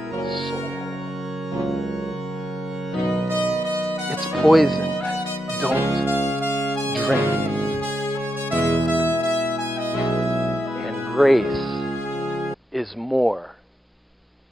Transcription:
Already playing: B2 G#3 E4 G#4 A#4
0.10 F#1 A#2 C#3 F#3 A#3 C#4 A#4
1.51 C#2 A#2 F#3 A#3 C#4
2.93 B1 F#2 D#3 F#3 B3 D#4 B4 D#5
3.29 D#5
3.64 D#5
3.98 F#5
4.17 C#5
4.31 F#1 F#2 F#3 B3 D#4 D#5
5.02 F#5
5.25 D#5
5.48 D#5
5.70 C#2 C#3 F3 G#3 C#4 G#4 F5
6.06 F5
6.41 F5
6.76 G#5
6.95 D#5
7.11 G#1 C#3 F3 G#3 G#4 F5
7.47 G#4
7.82 G#4
8.17 C#5
8.35 C#5
8.50 E2 B2 G#3 E4 G#4 E5
8.87 E5
9.23 E5
9.58 G#5
9.78 D#5
9.93 B1 B2 G#3 G#4 E5
10.67 B4
10.92 B4
11.17 G#4
11.38 C#2 C#3 F3 G#3 F4 G#4
12.12 F3
12.49 F3

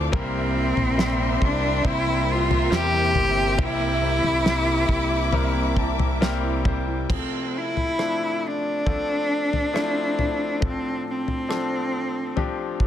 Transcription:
Already playing: E3 F3 A3 C4 D4 A4 D6
0.12 C2 G2 C3 G3 A#3 C4 E4 G4 A#4 E5 C6, kick, floor tom
0.34 A#3
0.56 E4
0.77 A#1 A#3, floor tom
0.97 G3 A#3 C4 E4 G4, snare
1.21 E4
1.42 C2 D4 G4, kick
1.64 E4
1.84 C2 C3 G3 A#3 C4 E4 G4 C5 E5, kick, floor tom
2.06 A#3
2.31 F4
2.50 A#3, floor tom
2.71 E2 G3 A#3 C4 E4 G4, snare
2.93 E4
3.15 G1 G4, floor tom
3.36 E4
3.58 C2 G2 C3 G3 A#3 C4 E4 G4 D6, kick, floor tom
3.62 E4
3.79 A#3
4.01 E4
4.23 C2 A#3, floor tom
4.44 G3 A#3 C4 E4 G4, snare
4.66 E4
4.89 C2 G4, kick
5.11 E4
5.32 C3 G3 A#3 C4 E4 G4 A#4, floor tom
5.55 A#3
5.76 E4 A5, kick
5.99 A#3, floor tom
6.21 G3 A#3 C4 E4 G4 A#4 G5, snare
6.43 E4
6.65 G4 C5, kick, floor tom
6.87 E4
7.09 C3 F3 A3 C4 G#4, kick, floor tom, crash
7.17 A4
7.58 E4
7.77 floor tom
7.98 F3 A3 C4 D4, cross-stick
8.47 D4
8.86 F3 A3 C4 A4, kick, floor tom
9.53 floor tom
9.73 F3 A3 C4 E4, cross-stick
10.19 floor tom
10.61 A2 F3 C4 D4 A4, kick, floor tom
10.67 C4
11.10 C4
11.28 floor tom
11.49 F3 C4 D4 A4, cross-stick
12.36 F3 C4 D4 G4, floor tom
12.80 kick

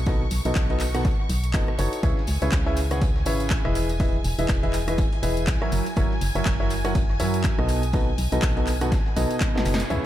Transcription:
Already playing: B1 C#6
0.06 B2 D#4 F#4 A4 B4 D#5, kick, closed hi-hat, open hi-hat, tambourine
0.31 B1, closed hi-hat, open hi-hat, tambourine
0.45 B1 B2 D#4 F#4 A4 B4 D#5, closed hi-hat, tambourine
0.55 B1, kick, snare, clap, closed hi-hat, tambourine
0.70 B2 D#4 F#4 A4 B4 D#5, closed hi-hat
0.80 clap, closed hi-hat, open hi-hat, tambourine
0.94 B2 D#4 F#4 A4 B4 F#5, cross-stick, snare, closed hi-hat, tambourine
1.05 kick, snare, closed hi-hat, tambourine
1.29 B1, closed hi-hat, open hi-hat, tambourine
1.44 closed hi-hat, tambourine
1.54 F#1 B2 D#4 F#4 A4 B4 D#5, kick, snare, clap, closed hi-hat, tambourine
1.68 cross-stick
1.78 F#1 D#4 F#4 A4 B4 C#5, closed hi-hat, open hi-hat, tambourine
1.93 closed hi-hat, tambourine
2.03 C#2 C#3 E4 G#4 B4 C#5 E5 G#5, kick, closed hi-hat, tambourine
2.17 snare
2.27 C#2, snare, closed hi-hat, open hi-hat, tambourine
2.42 C#2 C#3 E4 G#4 B4 C#5 E5, closed hi-hat, tambourine
2.52 C#2, kick, snare, clap, closed hi-hat, tambourine
2.66 C#3 E4 G#4 B4 C#5 E5, snare
2.76 closed hi-hat, open hi-hat, tambourine
2.91 C#3 E4 G#4 B4 C#5 F#5, cross-stick, closed hi-hat, tambourine
3.01 kick, closed hi-hat, tambourine
3.16 snare
3.26 G#1 C#3 E4 G#4 B4 C#5 E5, closed hi-hat, open hi-hat, tambourine
3.40 closed hi-hat, tambourine
3.50 kick, snare, clap, closed hi-hat, tambourine
3.65 E1 E3 E4 G#4 B4 D#5 E5, cross-stick
3.75 closed hi-hat, open hi-hat, tambourine
3.89 closed hi-hat, tambourine
4.00 E3 E4 G#4 B4 D#5 E5, kick, closed hi-hat, open hi-hat, tambourine
4.24 E1, closed hi-hat, open hi-hat, tambourine
4.39 E1 E3 E4 G#4 B4 D#5 E5, closed hi-hat, tambourine
4.48 E1, kick, snare, clap, closed hi-hat, tambourine
4.63 E3 E4 G#4 B4 D#5 E5, closed hi-hat
4.73 clap, closed hi-hat, open hi-hat, tambourine
4.87 E3 E4 G#4 B4 D#5 E5, cross-stick, closed hi-hat, tambourine
4.98 kick, closed hi-hat, tambourine
5.13 closed hi-hat
5.23 E1 E3 E4 G#4 B4 D#5 E5, closed hi-hat, open hi-hat, tambourine
5.37 closed hi-hat, tambourine
5.47 B1, kick, snare, clap, closed hi-hat
5.62 F#3 E4 F#4 A#4 C#5 E5, cross-stick
5.72 F#1, closed hi-hat, open hi-hat, tambourine
5.86 closed hi-hat, tambourine
5.96 F#1 F#3 E4 F#4 A#4 C#5 E5, kick, closed hi-hat, tambourine
6.11 snare
6.21 F#1, snare, closed hi-hat, open hi-hat, tambourine
6.35 F#1 F#3 E4 F#4 A#4 C#5 E5, closed hi-hat, tambourine
6.45 F#1, kick, snare, clap, closed hi-hat
6.60 F#3 E4 F#4 A#4 C#5 E5, snare
6.70 snare, closed hi-hat, open hi-hat, tambourine
6.84 F#3 E4 F#4 A#4 C#5 F#5, cross-stick, closed hi-hat, tambourine
6.95 kick, closed hi-hat, tambourine
7.09 snare
7.20 F#2 F#3 E4 F#4 A#4 C#5 E5, closed hi-hat, open hi-hat, tambourine
7.34 closed hi-hat, tambourine
7.44 kick, snare, clap, closed hi-hat, tambourine
7.58 B1 B2 D#4 F#4 A4 B4 D#5, cross-stick
7.68 closed hi-hat, open hi-hat, tambourine
7.83 closed hi-hat, tambourine
7.93 B2 D#4 F#4 A4 B4 D#5, kick, closed hi-hat, open hi-hat, tambourine
8.18 B1, closed hi-hat, open hi-hat, tambourine
8.32 B1 B2 D#4 F#4 A4 B4 D#5, closed hi-hat, tambourine
8.42 B1, kick, snare, clap, closed hi-hat, tambourine
8.57 B2 D#4 F#4 A4 B4 D#5, closed hi-hat
8.67 clap, closed hi-hat, open hi-hat, tambourine
8.81 B2 D#4 F#4 A4 B4 F#5, cross-stick, closed hi-hat, tambourine
8.92 kick, snare, closed hi-hat, tambourine
9.06 snare
9.16 B1 B2 D#4 F#4 A4 B4 D#5, snare, closed hi-hat, open hi-hat, tambourine
9.31 closed hi-hat, tambourine
9.40 kick, snare, clap, closed hi-hat, tambourine
9.55 B2 D#4 F#4 A4 B4 D#5, snare
9.58 snare
9.65 F#1, snare, closed hi-hat, open hi-hat, tambourine
9.74 snare
9.79 snare, closed hi-hat, tambourine
9.90 C#2 C#3 E4 G#4 B4 C#5 E5 F#5, closed hi-hat, tambourine, impact

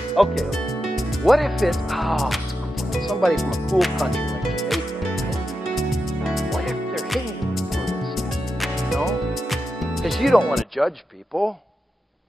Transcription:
Already playing: A3 C#4 D4 F#4 B4
0.08 shaker
0.22 E2
0.38 F#1, shaker
0.50 A3 C#4 D4 A4, kick, shaker
0.55 F#4
0.68 mid tom, shaker
0.84 F#4
0.98 B1, shaker
1.06 E4
1.12 D4, kick, shaker
1.28 shaker
1.40 A3 D4 C#5, mid tom
1.44 F#4
1.58 shaker
1.72 F#1, kick, shaker
1.89 shaker
2.02 B1
2.18 mid tom, shaker
2.32 kick, clap, shaker
2.49 shaker
2.77 B1, shaker
2.89 D2 F#3 A3 C#4 E4, kick, mid tom, shaker
2.94 F#4 B4
3.08 shaker
3.25 A4
3.37 D2, shaker
3.52 kick, shaker
3.68 mid tom, shaker
3.80 A3 C#4 E4, clap
3.85 F#4
3.99 shaker
4.12 A4, kick, shaker
4.28 shaker
4.42 A1 B4, mid tom
4.58 shaker
4.72 kick, clap, shaker
4.88 shaker
5.02 F#2 A4
5.18 A1, mid tom, shaker
5.29 A3 C#4 E4 F#4, kick, shaker
5.35 F#4
5.48 shaker
5.66 F#4
5.77 D2, shaker
5.92 kick, mid tom, shaker
6.07 shaker
6.20 A3 C#4 E4
6.25 E4 F#4
6.37 shaker
6.52 F#4, kick, shaker
6.67 mid tom, shaker
6.98 shaker
7.12 kick, clap, shaker
7.27 shaker
7.42 F#2, mid tom
7.57 shaker
7.70 B1 A3 C#4 D4 A4 A5, kick, shaker
7.75 F#4
7.87 low conga, shaker
8.01 mid tom
8.17 B1, high conga, shaker
8.31 C#5, kick, shaker
8.47 shaker
8.60 A3 C#4 D4, clap
8.65 F#4
8.77 mid tom, shaker
8.91 B4, kick, shaker
9.07 high conga, shaker
9.22 A1
9.37 shaker
9.51 A4, kick, clap, mid tom, shaker
9.66 shaker
9.81 E2, high conga
9.97 F#1, shaker
10.10 A3 B3 C#4 D4 B4, kick, shaker
10.14 F#4
10.26 mid tom, low conga, shaker
10.41 C#5
10.57 B1, high conga, shaker

